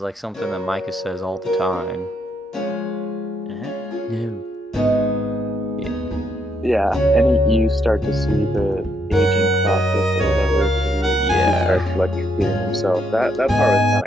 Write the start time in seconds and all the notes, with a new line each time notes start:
0.34 F#3 C#4 F#4 A#4
1.44 F#3 C#4 F#4 A#4
1.71 C#4 F#4 A#4
2.53 F3 G#3 C#4 F4 G#4
3.63 G#3 C#4 F4 G#4
3.91 C#4 F4 G#4
4.73 G#1 G#2 D#3 G#3 B3 D#4 G#4
5.84 D#2 G#3 B3 D#4 G#4
6.11 D#2 G#3 B3 D#4 G#4
6.92 C#2 C#3 F#3 C#4 F#4 G#4
8.02 C#2 G#3 C#4 F4 G#4
8.28 G#1 C#4 F4 G#4
8.57 D#2
8.84 F2
9.11 F#2 F#3 C#4 F#4 A#4 F#5
9.39 C#4 F#4 A#4
9.65 F#3 C#4 F#4 A#4 D#5
9.93 C#4 F#4 A#4
10.20 C#2 F#3 C#4 F#4 A#4 C#5
10.48 C#4 F#4 A#4
10.62 F5
10.76 F#3 C#4 F#4 A#4
11.03 C#4 F#4 A#4 F#5
11.29 F2 F3 G#3 C#4 F4 G#4 G#5
11.58 C#4 F4 G#4
11.85 G#3 C#4 F4 G#4
12.13 C#4 F4 G#4
12.40 G#1 F3 G#3 C#4 F4 G#4
12.68 C#4 F4 G#4
12.94 G#3 C#4 F4 G#4
13.22 C#4 F4 G#4
13.48 G#2 D#3 G#3 B3 D#4 G#4 G#5
13.76 G#3 B3 D#4 G#4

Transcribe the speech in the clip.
like something that Micah says all the time. Uh-huh. No. Yeah, and he, you start to see the aging process or whatever because he, he Yeah. starts electrocuting himself. That that part was kind